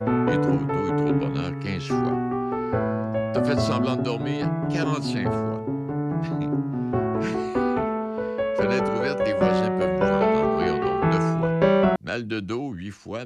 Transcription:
0.07 B2 A4
0.27 D3 B4
0.48 C#3
0.69 A4
0.89 D3
1.09 C#3
1.90 B2 G4
2.12 F#4
2.31 G4
2.52 A4
2.73 A2 B4
3.14 C#5
3.35 B2 D5
3.57 A2 E5
3.78 B2
3.98 C#3
4.20 D3
4.42 E3
4.62 D3
4.83 C#3
5.04 B2
5.25 A2 A4
5.67 C#3
5.89 D3
6.11 E3
6.31 D3
6.52 C#3
6.73 B2
6.93 A2 F#4
7.15 A3 E4
7.34 F#4
7.55 B3 G4
7.76 A3 A4
8.18 B4
8.38 C#5
8.58 G3 B4
8.79 A4
9.00 B4
9.20 C#5
9.41 F#3 D5
9.81 C#5
10.01 G3 B4
10.21 A3 A4
10.43 G4
10.62 F#4
10.82 G4
11.02 E3 A4
11.43 B4
11.62 G3 C#5
11.83 F#3 E5

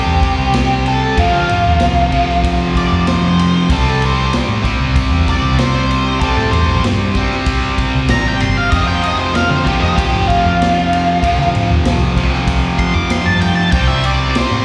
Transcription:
Already playing: C3 G3 C4 G4
0.06 E2
0.22 kick, ride
0.38 C2
0.54 snare, ride
0.86 A4, ride
1.17 F2 C3 F3 F4, kick, ride
1.33 D3
1.49 A2, ride
1.66 D#2
1.80 C2, snare, ride
2.12 F2 C3 F3, kick, ride
2.30 snare
2.44 kick, ride
2.75 D5, kick, ride
2.92 F2
3.07 C5, snare, ride
3.23 F3
3.39 ride
3.70 C2 C3 G3 C4 A4, kick, ride
4.02 C5, ride
4.33 snare, ride
4.48 A2
4.63 C3 G3 C4, kick, ride
4.80 C2
4.96 kick, ride
5.11 E2
5.27 D5, kick, ride
5.42 C2
5.58 C5, snare, ride
5.91 ride
6.21 C3 G3 A4, kick, ride
6.25 C4
6.37 A2, snare
6.51 E2 C5, ride
6.68 A#1
6.84 G2, snare, ride
7.15 G3 C4, kick, ride
7.19 C3
7.31 snare
7.46 kick, ride
7.78 kick, ride
7.95 C2
8.08 A1 A#5, snare, ride
8.28 G5
8.40 G1 C6, ride
8.57 F5
8.70 F2 C3 D#5, kick, ride
8.76 F3
8.87 G5, snare
9.03 D#5, ride
9.19 C5
9.34 F5, snare, ride
9.50 D3 C5
9.64 C3 F3 G4, kick, ride
9.69 F2
9.80 F2 D#5, snare
9.96 G4, kick, ride
10.13 A2
10.27 F4, kick, ride
10.45 F2
10.62 snare, ride
10.93 ride
11.22 F2 C3 F3, kick, ride
11.38 D3, snare
11.55 A2, ride
11.70 D#2
11.85 C2, snare, ride
12.17 F2 C3 F3, kick, ride
12.33 snare
12.47 kick, ride
12.78 C6, kick, ride
12.94 F2 D6
13.10 C6, snare, ride
13.26 G2 A5
13.41 G5, ride
13.55 A5
13.71 C2 C3 G3 G5, kick, ride
13.76 C4
13.87 E5
14.04 D5, ride
14.35 C5, snare, ride
14.51 A2

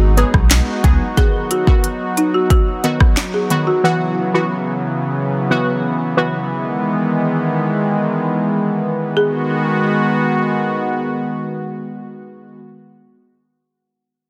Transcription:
Already playing: G#1 G#3 B3 D#4 F#4
0.17 F#3 B3 G#4, closed hi-hat
0.34 B1, kick, cross-stick
0.51 snare, clap, closed hi-hat
0.83 C#2 F#3 B3 G#4, kick, closed hi-hat
1.17 D#3 F#3 B3 F#4 G#4, kick, closed hi-hat
1.51 F#4, closed hi-hat
1.67 D#3 B3 F#4, kick
1.84 closed hi-hat
2.17 D#4, closed hi-hat
2.34 F#4
2.50 F#4, kick, closed hi-hat
2.84 D#3 B3 F#4, closed hi-hat
3.00 kick, cross-stick
3.17 snare, clap, closed hi-hat
3.34 G#4
3.50 D#3 B3 F#4, closed hi-hat
3.67 F#4
3.84 C#3 E3 B3 F#4
4.34 E3 B3 F#4
5.50 E3 B3 F#4
6.17 E3 B3 F#4
6.50 D#3 G#3
9.17 D#3 G#3 B3 F#4 G#4

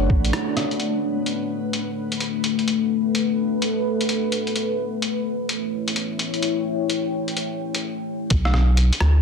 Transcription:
Already playing: A3 B3 D4 B4 C#5 F#5
0.10 A1, kick
0.25 closed hi-hat
0.33 cross-stick, closed hi-hat
0.57 cross-stick, closed hi-hat
0.71 closed hi-hat
0.80 closed hi-hat
1.26 closed hi-hat
1.71 B4, closed hi-hat
2.12 closed hi-hat
2.20 closed hi-hat
2.44 closed hi-hat
2.59 closed hi-hat
2.68 closed hi-hat
3.15 closed hi-hat
3.62 closed hi-hat
4.01 closed hi-hat
4.09 closed hi-hat
4.32 closed hi-hat
4.47 closed hi-hat
4.56 closed hi-hat
5.02 E4 C#5, closed hi-hat
5.49 closed hi-hat
5.88 closed hi-hat
5.96 closed hi-hat
6.15 G5, closed hi-hat
6.34 closed hi-hat
6.42 closed hi-hat
6.90 closed hi-hat
7.28 closed hi-hat
7.37 closed hi-hat
7.74 closed hi-hat
8.30 B1, kick, closed hi-hat
8.45 B4, cross-stick
8.53 D4, cross-stick
8.77 closed hi-hat
8.93 closed hi-hat
9.00 D2, cross-stick

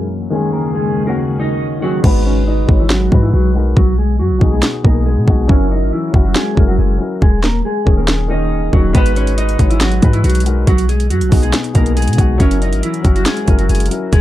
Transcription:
Already playing: F#2 E3 F#3 A#3 C#4 E4 A#4
0.30 D#2 C#3 D#3 G#3 A#3 C#4 G#4
0.34 G#4
0.53 A#3 A#4
0.75 G#3 G#4
1.05 D#3 A#3 C#4 A#4
1.10 F#4
1.40 D#4 D#5
1.80 D#3 F#3 A#3 C#4 F#4
1.84 G#4
2.02 G#1 G#3 B3 D#4 F#4 B4, kick, crash
2.07 B4
2.26 C#4 C#5
2.47 D#4 D#5
2.67 G#1 G#3 D#4 F#4, kick
2.71 C#5
2.80 E3 E4
2.90 F#3 F#4, snare
3.10 G#2 G#3 D#4 F#4, kick
3.14 B4
3.23 E3 E4
3.33 B1 F#3 F#4
3.53 G#3 D#4 F#4
3.57 A#4
3.76 B1 F#3 F#4, kick
3.98 G#3 G#4
4.19 F#2 F#3 F#4
4.31 B1
4.38 B1 B2 B3 D#4, kick
4.43 G#4
4.52 G#3 G#4
4.63 snare
4.83 B1 B2 A#3 B3 D#4 A#4, kick
4.87 G#4
5.06 G#3 G#4
5.17 B2
5.26 B1 B2 B3 D#4, kick
5.30 F#4
5.47 F#1 F#3 C#4 E4 C#5, kick
5.51 A#4
5.71 D#4 D#5
5.82 G#1
5.92 E3 E4
6.11 F#1 F#3 C#4 E4, kick
6.15 F#4
6.25 F#3 F#4
6.35 G#3 G#4, snare
6.55 F#1 F#3 C#4 E4, kick
6.59 A#4
6.68 F#3 F#4
6.79 F#1 G#3 G#4
6.98 F#3 C#4 E4
7.02 A#4
7.22 D#1 G#3 G#4, kick
7.43 A#3 A#4, snare
7.65 G#3 G#4
7.85 D#1 D#3 A#3 C#4, kick
7.89 G#4
7.97 A#3 A#4
8.08 snare
8.28 D#3 A#3 C#4 D#4 D#5
8.32 G#4
8.71 D#1 D#3 F#3 A#3 C#4 F#4, kick
8.76 D#4
8.93 G#1 G#3 B3 D#4 F#4 B4, kick, closed hi-hat
8.97 B4
9.06 closed hi-hat
9.16 C#4 C#5, closed hi-hat
9.27 closed hi-hat
9.38 D#4 D#5, closed hi-hat
9.49 closed hi-hat
9.57 G#1 G#3 D#4 F#4, kick, closed hi-hat
9.62 C#5
9.70 E3 E4, closed hi-hat
9.81 F#3 F#4, snare, closed hi-hat
9.92 closed hi-hat
10.00 G#2 G#3 D#4 F#4, kick, closed hi-hat
10.05 B4
10.13 E3 E4, closed hi-hat
10.24 B1 F#3 F#4, closed hi-hat
10.30 closed hi-hat
10.35 closed hi-hat
10.40 G#3, closed hi-hat
10.45 D#4 F#4 A#4, closed hi-hat
10.67 B1 F#3 F#4, kick, closed hi-hat
10.78 closed hi-hat
10.89 G#3 G#4, closed hi-hat
11.00 closed hi-hat
11.10 F#2 F#3 F#4, closed hi-hat
11.21 B1, closed hi-hat
11.29 B1 B2 B3 D#4, kick, open hi-hat
11.33 G#4
11.43 G#3 G#4, closed hi-hat
11.53 snare, closed hi-hat
11.64 closed hi-hat
11.73 B1 B2 A#3 B3 D#4 A#4, kick, closed hi-hat
11.78 G#4
11.86 closed hi-hat
11.97 G#3 G#4, closed hi-hat
12.02 closed hi-hat
12.08 B2, closed hi-hat
12.13 B2, closed hi-hat
12.17 B1 B3 D#4 F#4, kick, closed hi-hat
12.38 F#1 F#3 C#4 E4 C#5, kick, closed hi-hat
12.42 A#4
12.51 closed hi-hat
12.61 D#4 D#5, closed hi-hat
12.72 G#1, closed hi-hat
12.83 E3 E4, closed hi-hat
12.94 closed hi-hat
13.02 F#1 F#3 C#4 E4, kick, closed hi-hat
13.06 F#4
13.15 F#3 F#4, closed hi-hat
13.26 G#3 G#4, snare, closed hi-hat
13.37 closed hi-hat
13.46 F#1 F#3 C#4 E4, kick, closed hi-hat
13.50 A#4
13.59 F#3 F#4, closed hi-hat
13.69 F#1 G#3 G#4, closed hi-hat
13.75 closed hi-hat
13.80 closed hi-hat
13.86 F#3 C#4, closed hi-hat
13.91 E4 A#4, closed hi-hat
14.13 D#1 G#3 G#4, kick, closed hi-hat

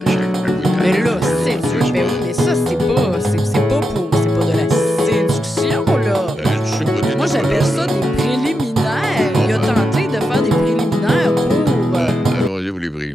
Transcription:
0.06 B2 F#3 A3 D4 F#4, pandeiro
0.22 pandeiro
0.34 pandeiro
0.47 A3 D4 F#4, pandeiro
0.64 D#3 F#3, pandeiro
0.80 A3 D4 F#4, pandeiro
0.92 pandeiro
1.06 pandeiro
1.22 E3 B3 D4 G#4, pandeiro
1.38 pandeiro
1.50 pandeiro
1.63 B2 B3 D4 G#4, pandeiro
1.80 B2, pandeiro
1.96 B3 D4 G#4, pandeiro
2.09 pandeiro
2.22 pandeiro
2.38 B2 E3 B3 D4 G#4, pandeiro
2.54 pandeiro
2.66 E2, pandeiro
2.80 B3 D4 G#4, pandeiro
2.96 F#2 B2, pandeiro
3.12 B3 D4 G#4, pandeiro
3.24 G#2, pandeiro
3.38 pandeiro
3.54 A2 A3 E4 G#4 C#5, pandeiro
3.70 pandeiro
3.82 pandeiro
3.96 pandeiro
4.12 A2 E3 E4 G#4 C#5, pandeiro
4.28 pandeiro
4.41 pandeiro
4.53 E4 G#4 C#5, pandeiro
4.71 E3 A3, pandeiro
4.86 pandeiro
4.98 E4 G#4 C#5, pandeiro
5.12 E3, pandeiro
5.29 A2 E3, pandeiro
5.44 pandeiro
5.57 E4 G#4 C#5, pandeiro
5.70 pandeiro
5.87 A2 A3 E4 F#4 C#5, pandeiro
6.03 pandeiro
6.15 pandeiro
6.28 pandeiro
6.45 A2 A3 E4 F#4 C#5, pandeiro
6.60 pandeiro
6.72 pandeiro
6.86 E4 F#4 C#5, pandeiro
7.03 C#3 A3, pandeiro
7.18 pandeiro
7.30 E4 F#4 C#5, pandeiro
7.44 C#3, pandeiro
7.60 C#3 A3, pandeiro
7.76 pandeiro
7.88 E4 F#4 C#5, pandeiro
8.02 A3 C#4 F#4, pandeiro
8.18 D3, pandeiro
8.34 pandeiro
8.45 pandeiro
8.60 pandeiro
8.76 A2 D3 A3 C#4 F#4, pandeiro
8.92 pandeiro
9.03 pandeiro
9.17 A3 C#4 F#4, pandeiro
9.35 A2 D3, pandeiro
9.50 pandeiro
9.62 A3 C#4 F#4, pandeiro
9.75 A2 A3 C#4 F#4, pandeiro
9.92 A2 D3, pandeiro
10.09 pandeiro
10.21 A3 C#4 F#4, pandeiro
10.33 G#3 B3 E4, pandeiro
10.51 E3, pandeiro
10.67 pandeiro
10.79 pandeiro
10.92 G#3 B3 E4, pandeiro
11.09 B2 E3, pandeiro
11.24 G#3 B3 E4, pandeiro
11.37 pandeiro
11.50 G#3 B3 E4, pandeiro
11.66 B2 E3 G#3 B3 E4, pandeiro
11.82 pandeiro
11.95 pandeiro
12.07 B2 G#3 B3 E4, pandeiro
12.24 B2, pandeiro
12.39 G#3 B3 E4, pandeiro

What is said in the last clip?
Ben oui, Mais là, séduire. Ben oui, mais ça, c'est pas. C'est c'est pas pour. C'est pas de la séduction, là. Ben là, tu sais pas, t'étais Moi, j'appelle ça là. des préliminaires. Ah, Il a ben. tenté de faire des préliminaires pour. euh, Euh, Allons-y, vous les pré...